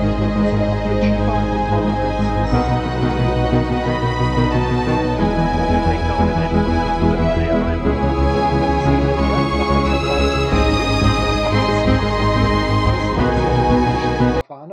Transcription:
Already playing: detuned saw bass G#1, synth drone G#3 C4 D#4 D#5, viola section D#4, violin section G#4 C5 D#5
0.02 analog synth bass G#2, cello section G#2, viola section D#3
0.18 analog synth bass G#2, cello section G#2, viola section C3
0.35 cello section G#2, analog synth bass G#2, viola section G#3
0.52 analog synth bass G#2, cello section G#2, viola section D#3
0.68 analog synth bass G#2
0.85 analog synth bass G#2, cello section G#2, viola section G#3
1.02 cello section G#2, viola section D#3, analog synth bass G#3
1.18 cello section G#2, analog synth bass G#2, viola section G#3, violin section G#5
1.35 analog synth bass G#2, cello section G#2, viola section D#3
1.52 analog synth bass G#2, cello section G#2, viola section C3
1.68 analog synth bass G#2, cello section G#2, viola section G#3
1.85 analog synth bass G#2, cello section G#2, viola section D#3, violin section G#5
2.02 analog synth bass G#2, cello section G#2, viola section C3
2.19 cello section G#2, analog synth bass G#2, viola section G#3
2.36 analog synth bass G#2
2.51 detuned saw bass B1, cello section B2, analog synth bass B2, viola section D#3, synth drone F#3 B3, violin section F#4 B4 F#5, taiko
2.69 cello section B2, analog synth bass B2, viola section D#3
2.85 analog synth bass B2, cello section B2, viola section D#3
3.02 cello section B2, analog synth bass B2, viola section D#3
3.18 analog synth bass B2, cello section B2, viola section D#3
3.36 analog synth bass B2
3.52 cello section B2, analog synth bass B2, viola section D#3
3.68 cello section B2, viola section D#3, analog synth bass B3
3.84 cello section B2, analog synth bass B2, viola section D#3, violin section B5
4.01 cello section B2, analog synth bass B2, viola section D#3
4.18 cello section B2, analog synth bass B2, viola section D#3
4.35 cello section B2, analog synth bass B2, viola section D#3
4.51 cello section B2, analog synth bass B2, viola section D#3, violin section A5
4.69 cello section B2, analog synth bass B2, viola section D#3
4.85 cello section B2, analog synth bass B2, viola section D#3
5.04 analog synth bass B2
5.17 detuned saw bass E1, cello section E2, analog synth bass E2, synth drone E3 G#4 E5, viola section G#3 E4, violin section E4 G#5
5.36 cello section E2, analog synth bass E2, viola section E3
5.52 cello section E2, analog synth bass E2, viola section E3
5.69 cello section E2, analog synth bass E2, viola section G#3
5.85 cello section E2, analog synth bass E2, viola section E3
6.02 analog synth bass E2
6.18 cello section E2, analog synth bass E2, viola section G#3
6.35 cello section E2, analog synth bass E3, viola section E3
6.52 cello section E2, analog synth bass E2, viola section G#3, violin section G#5
6.68 analog synth bass E2, cello section E2, viola section E3
6.84 cello section E2, analog synth bass E2, viola section E3
7.01 cello section E2, analog synth bass E2, viola section G#3
7.18 cello section E2, analog synth bass E2, viola section E3, violin section E5
7.34 cello section E2, analog synth bass E2, viola section E3
7.52 cello section E2, analog synth bass E2, viola section G#3
7.68 analog synth bass E2
7.85 analog synth bass C#2, cello section C#2, detuned saw bass C#2, viola section G#3, synth drone C#4 C#5, violin section G#4 C#5 G#5, taiko
8.02 analog synth bass C#2, cello section C#2, viola section E3
8.18 analog synth bass C#2, cello section C#2, viola section C#3
8.35 analog synth bass C#2, cello section C#2, viola section G#3
8.51 cello section C#2, analog synth bass C#2, viola section E3
8.69 analog synth bass C#2
8.85 cello section C#2, analog synth bass C#2, viola section G#3, taiko
9.02 cello section C#2, analog synth bass C#3, viola section E3
9.18 cello section C#2, analog synth bass C#2, viola section G#3, violin section C#6
9.35 cello section C#2, analog synth bass C#2, viola section E3
9.52 cello section C#2, analog synth bass C#2, viola section C#3
9.68 cello section C#2, analog synth bass C#2, viola section G#3
9.85 analog synth bass C#2, cello section C#2, viola section E3, violin section E6
10.02 cello section C#2, analog synth bass C#2, viola section C#3
10.18 analog synth bass C#2, cello section C#2, viola section G#3
10.35 analog synth bass C#2
10.51 detuned saw bass G#1, analog synth bass G#2, cello section G#2, synth drone D#3 C4 G#4 D#5, viola section C4 D#4, violin section D#5 D#6, taiko
10.68 analog synth bass G#2, cello section G#2, viola section G#3
10.85 analog synth bass G#2, cello section G#2, viola section D#3
11.01 analog synth bass G#2, cello section G#2, viola section C4, taiko
11.18 analog synth bass G#2, cello section G#2, viola section G#3
11.35 analog synth bass G#2
11.52 analog synth bass G#2, cello section G#2, viola section C4, violin section C6
11.68 cello section G#2, analog synth bass G#3, viola section G#3
11.85 analog synth bass G#2, cello section G#2, viola section C4, violin section C6, taiko
12.02 analog synth bass G#2, cello section G#2, viola section G#3
12.19 analog synth bass G#2, cello section G#2, viola section D#3
12.34 analog synth bass G#2, cello section G#2, viola section C4, taiko
12.52 cello section G#2, analog synth bass G#2, viola section G#3
12.69 analog synth bass G#2, cello section G#2, viola section D#3
12.85 cello section G#2, analog synth bass G#2, viola section C4, taiko
13.03 analog synth bass G#2
13.18 detuned saw bass B1, cello section B2, analog synth bass B2, synth drone B3 F#4 B4, viola section B3, violin section F#4 B4 G#5, taiko
13.35 cello section B2, analog synth bass B2, viola section F#3
13.52 cello section B2, analog synth bass B2, viola section D#3
13.68 cello section B2, analog synth bass B2, viola section B3, taiko
13.85 cello section B2, analog synth bass B2, viola section F#3
14.04 analog synth bass B2
14.18 cello section B2, analog synth bass B2, viola section B3
14.35 cello section B2, viola section F#3, analog synth bass B3

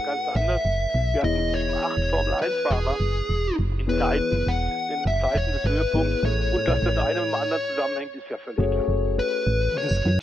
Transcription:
Already playing: grand piano A3 E4 G#4 B4, lead electric guitar F#5
0.35 fm bass A1, lead electric guitar E5
0.65 fm bass F#1
0.94 fm bass B1
1.22 fm bass E1, grand piano E3 B3 E4 G#4 C#5, lead electric guitar D#5
1.54 lead electric guitar C#5
1.97 fm bass E1
2.12 fm bass F#1
2.42 lead electric guitar B4
2.71 fm bass E1, lead electric guitar G#4
3.00 fm bass F#1
3.29 fm bass E1
3.59 fm bass F#1
3.87 fm bass E1, grand piano E3 B3 E4 G#4 C#5, lead electric guitar B4
4.32 fm bass F#1
4.47 fm bass E1, lead electric guitar F#5
5.06 fm bass F#1, lead electric guitar E5
5.35 fm bass E1, lead electric guitar C#5
5.64 fm bass G#1, lead electric guitar B4
5.94 fm bass G#1, grand piano B3 E4 G#4 C#5
6.22 fm bass A1, grand piano A2 A3 E4 G#4 C#5, lead electric guitar C#5
6.68 fm bass B1
6.82 fm bass A1
8.58 fm bass F#1, grand piano A3 C#4 F#4 G#4 C#5
8.88 fm bass F#1
9.19 lead electric guitar B4
9.47 fm bass A1
9.78 lead electric guitar C#5
9.91 fm bass F#1
10.06 fm bass F#2

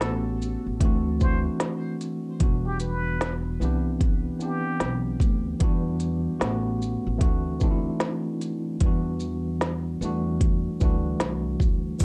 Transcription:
Already playing: muted trumpet A4
0.01 upright bass A1, tine electric piano A3 B3 C4 F#4, snare, closed hi-hat
0.05 tine electric piano G4
0.10 tine electric piano C#4
0.42 shaker
0.66 upright bass A1
0.80 upright bass D2, tine electric piano E3 A3 C4 D4, kick, closed hi-hat
0.85 tine electric piano F#4
1.20 tine electric piano E3 A3 C4 D4, muted trumpet C5, kick, shaker
1.25 tine electric piano F#4
1.60 snare, closed hi-hat
2.01 closed hi-hat, shaker
2.39 upright bass E1, tine electric piano E3 G3 B3 D4, kick, closed hi-hat
2.43 tine electric piano F#4
2.67 muted trumpet G4
2.80 muted trumpet B4, closed hi-hat, shaker
3.21 snare, closed hi-hat
3.60 upright bass C2, tine electric piano E3 B3 C4 D4, shaker
3.65 tine electric piano G4
4.01 kick, closed hi-hat
4.39 tine electric piano E3 B3 C4 D4, muted trumpet G4, shaker
4.43 tine electric piano G4
4.80 upright bass B1, snare, closed hi-hat
5.20 upright bass D2, kick, closed hi-hat, shaker
5.60 upright bass E2, tine electric piano E3 G3 B3 D4, kick, closed hi-hat
5.64 tine electric piano F#4
6.00 closed hi-hat, shaker
6.40 upright bass A1, tine electric piano A3 B3 C#4 F#4, snare, closed hi-hat
6.44 tine electric piano G4
6.82 shaker
7.07 upright bass A1
7.18 upright bass D2, tine electric piano E3 A3 C4 D4, kick, closed hi-hat
7.22 tine electric piano F#4
7.60 tine electric piano E3 A3 C4 D4, kick, shaker
7.64 tine electric piano D#4
7.71 tine electric piano E4
8.00 snare, closed hi-hat
8.41 closed hi-hat, shaker
8.80 upright bass E2, tine electric piano E3 G3 B3, kick, closed hi-hat
8.85 tine electric piano D4 F#4
9.20 shaker
9.61 snare, closed hi-hat
10.01 upright bass E2, tine electric piano E3 G3 A3 D4, shaker
10.05 tine electric piano F#4
10.41 kick, closed hi-hat
10.80 upright bass D2, tine electric piano E3 G3 A3 D4, kick, shaker
10.85 tine electric piano F#4
11.20 upright bass C2, snare, closed hi-hat
11.60 upright bass D2, kick, shaker
11.99 upright bass E1, tine electric piano E3 G3, kick, closed hi-hat, shaker

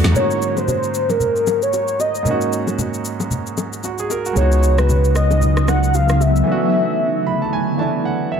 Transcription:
Already playing: ambient pad D3 F#3 A3 E4, grand piano A3 B3 D4 F#4
0.04 log drum bass E2, snare, shaker
0.12 grand piano G#2 A#3 C#4, soft synth lead C#5, low conga, shaker
0.18 grand piano D#4 F#4
0.31 shaker
0.42 shaker
0.57 soft synth lead C5, low bongo, shaker
0.68 high bongo, low conga, shaker
0.83 shaker
0.94 shaker
1.10 soft synth lead A#4, low bongo, shaker
1.20 low conga, shaker
1.36 shaker
1.47 low bongo, shaker
1.62 soft synth lead C#5, shaker
1.73 high bongo, shaker
1.88 shaker
2.00 soft synth lead D#5, high bongo, shaker
2.15 shaker
2.23 grand piano G#2 A#3 C#4, low conga, shaker
2.29 grand piano D#4 F#4
2.41 shaker
2.53 shaker
2.67 low bongo, shaker
2.79 high bongo, low conga, shaker
2.94 shaker
3.05 shaker
3.20 low bongo, shaker
3.31 low conga, shaker
3.47 shaker
3.58 low bongo, shaker
3.73 shaker
3.84 grand piano F#4, high bongo, shaker
3.98 grand piano G#4, shaker
4.10 grand piano A#4, high bongo, shaker
4.26 grand piano F#4, shaker
4.33 analog synth bass C#2, ambient pad C#3 F#3 B3 D#4, grand piano G#3 B3, soft synth lead C#5, low conga, shaker
4.38 grand piano D#4 F#4
4.52 shaker
4.63 shaker
4.78 soft synth lead B4, cross-stick, low bongo, shaker
4.89 high bongo, low conga, shaker
5.04 shaker
5.16 soft synth lead D#5, cross-stick, shaker
5.31 low bongo, shaker
5.41 low conga, shaker
5.57 cross-stick, shaker
5.68 soft synth lead F#5, cross-stick, low bongo, shaker
5.83 shaker
5.94 soft synth lead F5, high bongo, shaker
6.09 cross-stick, shaker
6.21 soft synth lead E5, high bongo, shaker
6.36 shaker
6.44 ambient pad D3 F#3 A3 E4, grand piano E3 A3 B3
6.50 grand piano D4 F#4
7.27 grand piano B5
7.42 grand piano A5
7.53 grand piano G#5
7.77 grand piano E3 A3 B3 D4 A5
7.81 grand piano E4
8.05 grand piano F#5
8.32 grand piano E5

